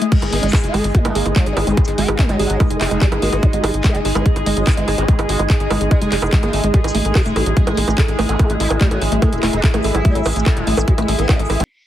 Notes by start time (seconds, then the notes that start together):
Already playing: G#3 E4 G#4 D#5
0.02 A3, closed hi-hat
0.12 G#3 D#4 G#4, kick, closed hi-hat, crash
0.22 G#1 G#4, closed hi-hat, high bongo
0.33 G#1 G#4, open hi-hat
0.43 G#1 G#3, closed hi-hat
0.51 G#4, kick, clap, closed hi-hat, high bongo
0.64 F#1 G#4, closed hi-hat
0.74 G#1 G#3, open hi-hat, high bongo
0.84 G#1 G#4, closed hi-hat
0.95 kick, closed hi-hat
1.05 G#1 G#3, closed hi-hat, high bongo
1.15 G#1 G#4, open hi-hat
1.26 G#1 G#4, closed hi-hat, high bongo
1.36 G#3, kick, clap, closed hi-hat
1.46 G#1 G#4, closed hi-hat
1.57 G#1 G#4, open hi-hat, high bongo
1.67 G#1 G#3 C4, closed hi-hat
1.77 C4 G#4, kick, closed hi-hat, high bongo
1.88 G#1 G#4, closed hi-hat
1.98 G#1 G#3 F#4, open hi-hat
2.08 G#1 G#4, closed hi-hat, high bongo
2.19 G#4, kick, clap, closed hi-hat
2.29 G#1 G#3, closed hi-hat, high bongo
2.39 G#1 G#4, open hi-hat
2.50 G#1 G#4, closed hi-hat
2.60 G#3, kick, closed hi-hat, high bongo
2.70 F#1 G#4, closed hi-hat
2.81 F#1 G#4, clap, open hi-hat, high bongo
2.91 F#1 G#3 D#4, closed hi-hat
3.02 G#4, kick, clap, closed hi-hat
3.12 G#1 G#4, closed hi-hat, high bongo
3.22 G#1 G#3 F#4, open hi-hat
3.33 G#1 G#4, closed hi-hat, high bongo
3.43 G#4, kick, closed hi-hat
3.53 G#1 G#3, closed hi-hat
3.64 G#1 G#4, open hi-hat, high bongo
3.74 G#1 G#4, closed hi-hat
3.84 G#3, kick, clap, closed hi-hat, high bongo
3.95 F#1 G#4, closed hi-hat
4.05 G#1 G#4, open hi-hat
4.15 G#1 G#3, closed hi-hat, high bongo
4.26 G#4, kick, closed hi-hat
4.36 G#1 G#4, closed hi-hat, high bongo
4.46 G#1 G#3, open hi-hat
4.57 G#1 G#4, closed hi-hat
4.67 G#4, kick, clap, closed hi-hat, high bongo
4.77 G#1 G#3, closed hi-hat
4.88 G#1 G#4, open hi-hat, high bongo
4.98 G#1 C4 G#4, closed hi-hat
5.08 G#3 C4, kick, closed hi-hat
5.19 G#1 G#4, closed hi-hat, high bongo
5.29 G#1 F#4 G#4, open hi-hat
5.39 G#1 G#3, closed hi-hat, high bongo
5.50 G#4, kick, clap, closed hi-hat
5.60 G#1 G#4, closed hi-hat
5.70 G#1 G#3, open hi-hat, high bongo
5.81 G#1 G#4, closed hi-hat
5.91 G#4, kick, closed hi-hat, high bongo
6.02 F#1 G#3, closed hi-hat
6.12 F#1 G#4, clap, open hi-hat
6.22 F#1 G#4, closed hi-hat, high bongo
6.33 G#3, kick, clap, closed hi-hat
6.43 G#1 G#4, closed hi-hat, high bongo
6.53 G#1 G#4, open hi-hat
6.64 G#1 G#3, closed hi-hat
6.74 E4 A4, kick, closed hi-hat
6.84 A1 A4, closed hi-hat, high bongo
6.95 A1 A3, open hi-hat
7.05 A1 A4, closed hi-hat
7.15 A4, kick, clap, closed hi-hat, high bongo
7.26 E1 A3, closed hi-hat
7.36 A1 A4, open hi-hat, high bongo
7.46 A1 A4, closed hi-hat
7.57 A3, kick, closed hi-hat
7.67 A1 A4, closed hi-hat, high bongo
7.72 E5
7.77 A1 A4, open hi-hat
7.88 A1 A3, closed hi-hat, high bongo
7.98 A4, kick, clap, closed hi-hat
8.08 A1 A4, closed hi-hat
8.19 A1 A3, open hi-hat, high bongo
8.29 A1 B3 A4, closed hi-hat
8.39 B3 A4, kick, closed hi-hat, high bongo
8.50 A1 A3, closed hi-hat
8.60 A1 E4 A4, open hi-hat
8.70 A1 A4, closed hi-hat, high bongo
8.81 A3, kick, clap, closed hi-hat
8.91 A1 A4, closed hi-hat, high bongo
9.02 A1 A4, open hi-hat
9.12 A1 A3, closed hi-hat
9.22 A4, kick, closed hi-hat, high bongo
9.33 E1 A4, closed hi-hat
9.43 E1 A3, clap, open hi-hat, high bongo
9.53 E1 D#4 A4, closed hi-hat
9.64 A4, kick, clap, closed hi-hat
9.74 A1 A3, closed hi-hat, high bongo
9.84 A1 E4 A4, open hi-hat
9.95 A1 A4, closed hi-hat, high bongo
10.05 A3, kick, closed hi-hat
10.15 A1 A4, closed hi-hat
10.26 A1 A4, open hi-hat, high bongo
10.36 A1 A3, closed hi-hat
10.46 A4, kick, clap, closed hi-hat, high bongo
10.57 E1 A4, closed hi-hat
10.67 A1 A3, open hi-hat
10.77 A1 A4, closed hi-hat, high bongo
10.88 A4, kick, closed hi-hat
10.98 A1 A3, closed hi-hat, high bongo
11.08 A1 A4, open hi-hat
11.19 A1 A4, closed hi-hat
11.29 A3, kick, clap, closed hi-hat, high bongo
11.39 A1 A4, closed hi-hat
11.50 A1 A4, open hi-hat, high bongo
11.60 A1 A3 B3, closed hi-hat